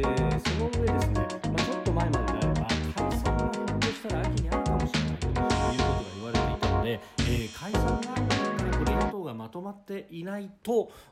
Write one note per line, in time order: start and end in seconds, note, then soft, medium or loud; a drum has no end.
0.03 0.34 G#3 medium
0.03 0.34 B3 medium
0.03 0.14 C#4 medium
0.03 0.34 F#4 medium
0.03 0.34 A#4 loud
0.03 closed hi-hat medium
0.17 0.38 D#2 medium
0.17 muted clean electric guitar stroke soft
0.17 kick medium
0.17 closed hi-hat medium
0.31 0.42 B3 medium
0.31 closed hi-hat medium
0.46 0.66 D#2 medium
0.46 0.56 G#3 medium
0.46 snare medium
0.46 clap medium
0.46 closed hi-hat medium
0.59 closed hi-hat soft
0.73 1.03 F#1 medium
0.73 0.80 F#4 medium
0.73 0.80 A#4 medium
0.73 muted clean electric guitar stroke soft
0.73 kick medium
0.73 closed hi-hat medium
0.87 1.00 G#3 medium
0.87 1.00 B3 medium
0.87 0.98 B3 medium
0.87 1.00 F#4 medium
0.87 1.00 A#4 medium
0.87 closed hi-hat soft
1.02 1.22 G#1 loud
1.02 1.12 D#4 medium
1.02 kick loud
1.02 closed hi-hat loud
1.15 1.34 F#3 medium
1.15 1.34 D#4 medium
1.15 1.34 F4 medium
1.15 1.34 C#5 medium
1.15 closed hi-hat medium
1.30 muted clean electric guitar stroke soft
1.30 closed hi-hat medium
1.44 1.65 G#1 medium
1.44 1.54 A#3 medium
1.44 closed hi-hat soft
1.58 1.82 F#3 medium
1.58 1.68 C#4 medium
1.58 1.82 D#4 medium
1.58 1.83 F4 medium
1.58 1.83 C#5 medium
1.58 snare loud
1.58 clap medium
1.58 closed hi-hat medium
1.72 closed hi-hat medium
1.86 2.17 A#1 medium
1.86 muted clean electric guitar stroke soft
1.86 kick medium
1.86 closed hi-hat medium
2.00 2.10 D#4 medium
2.00 closed hi-hat medium
2.13 2.51 F#3 medium
2.13 2.51 D#4 medium
2.13 2.51 F4 medium
2.13 2.51 C#5 medium
2.13 kick loud
2.13 closed hi-hat medium
2.28 2.38 C#4 medium
2.28 closed hi-hat medium
2.42 2.63 D#2 loud
2.42 muted clean electric guitar stroke soft
2.42 kick medium
2.42 closed hi-hat medium
2.56 2.66 A#3 medium
2.56 closed hi-hat medium
2.70 2.91 D#2 medium
2.70 2.80 G#3 medium
2.70 snare loud
2.70 clap medium
2.70 closed hi-hat medium
2.84 closed hi-hat soft
2.97 3.19 F#1 medium
2.97 3.10 F#3 medium
2.97 3.10 D#4 medium
2.97 3.10 F4 medium
2.97 3.10 G#4 medium
2.97 muted clean electric guitar stroke soft
2.97 closed hi-hat medium
3.11 3.22 A#3 medium
3.11 kick medium
3.11 closed hi-hat soft
3.25 3.46 G#1 loud
3.25 3.75 G#3 medium
3.25 3.36 G#3 medium
3.25 3.75 B3 medium
3.25 3.75 F#4 medium
3.25 3.75 A#4 loud
3.25 kick loud
3.25 closed hi-hat medium
3.39 closed hi-hat medium
3.53 muted clean electric guitar stroke soft
3.53 closed hi-hat medium
3.68 3.89 G#1 medium
3.68 3.78 B3 medium
3.68 closed hi-hat medium
3.82 3.92 C#4 medium
3.82 snare loud
3.82 clap medium
3.82 closed hi-hat medium
3.96 closed hi-hat soft
4.10 4.41 B1 medium
4.10 muted clean electric guitar stroke soft
4.10 kick medium
4.10 closed hi-hat medium
4.24 4.34 D#4 medium
4.24 closed hi-hat medium
4.37 kick loud
4.37 closed hi-hat medium
4.52 4.83 G#3 medium
4.52 4.83 B3 medium
4.52 4.62 C#4 medium
4.52 4.83 F#4 medium
4.52 4.83 G#4 loud
4.52 closed hi-hat medium
4.66 4.87 D#2 medium
4.66 muted clean electric guitar stroke soft
4.66 kick medium
4.66 closed hi-hat medium
4.80 4.90 B3 medium
4.80 closed hi-hat soft
4.94 5.15 D#2 medium
4.94 5.04 G#3 medium
4.94 snare medium
4.94 clap medium
4.94 closed hi-hat medium
5.08 closed hi-hat soft
5.22 5.43 F1 medium
5.22 5.28 F#4 medium
5.22 5.29 A#4 medium
5.22 muted clean electric guitar stroke soft
5.22 kick medium
5.22 closed hi-hat medium
5.36 5.48 G#3 medium
5.36 5.46 B3 medium
5.36 5.49 B3 medium
5.36 5.49 F#4 medium
5.36 5.49 A#4 medium
5.36 closed hi-hat soft
5.50 5.69 F#1 loud
5.50 5.69 G#3 loud
5.50 5.69 F4 loud
5.50 5.70 F#4 loud
5.50 5.70 A#4 medium
5.50 kick loud
5.50 snare loud
5.50 crash medium
5.78 5.97 F#1 loud
5.78 5.98 G#3 loud
5.78 5.98 F4 loud
5.78 5.98 F#4 medium
5.78 5.98 A#4 medium
5.78 kick loud
5.78 snare loud
6.34 6.53 F#1 loud
6.34 6.53 G#3 loud
6.34 6.53 F4 loud
6.34 6.54 F#4 loud
6.34 6.54 A#4 loud
6.34 kick loud
6.34 snare loud
6.62 6.82 F#1 loud
6.62 6.81 G#3 loud
6.62 6.81 F4 medium
6.62 6.82 F#4 loud
6.62 6.82 A#4 loud
6.62 kick loud
6.62 snare medium
7.18 7.38 F#1 loud
7.18 kick loud
7.18 snare loud
7.18 crash medium
7.73 7.95 G#1 loud
7.73 9.13 D#3 medium
7.73 7.99 G#3 medium
7.73 9.13 G#3 medium
7.73 7.85 G#3 medium
7.73 9.13 A#3 medium
7.73 9.13 B3 medium
7.73 7.99 B3 medium
7.73 9.13 F#4 medium
7.73 7.99 F#4 medium
7.73 7.99 A#4 loud
7.73 kick loud
7.73 closed hi-hat medium
7.88 closed hi-hat medium
8.02 muted clean electric guitar stroke soft
8.02 closed hi-hat medium
8.16 8.37 G#1 loud
8.16 8.26 B3 medium
8.16 closed hi-hat medium
8.30 8.55 G#3 medium
8.30 8.55 B3 medium
8.30 8.41 C#4 medium
8.30 8.55 F#4 medium
8.30 8.55 C#5 loud
8.30 snare loud
8.30 clap medium
8.30 closed hi-hat medium
8.45 closed hi-hat medium
8.58 8.90 B1 medium
8.58 muted clean electric guitar stroke soft
8.58 kick loud
8.58 closed hi-hat medium
8.73 8.83 D#4 medium
8.73 closed hi-hat medium
8.86 9.11 G#3 medium
8.86 9.11 B3 medium
8.86 9.11 F#4 medium
8.86 9.11 A#4 loud
8.86 kick loud
8.86 closed hi-hat medium
9.01 9.11 C#4 medium
9.01 closed hi-hat medium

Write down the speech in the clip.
えー、その上ですね、まあ、ちょっと前までであれば解散がひょっとしたら秋にあるかもしれないということが言われていたので、えー、解散があるんだったらこれ野党がまとまっていないと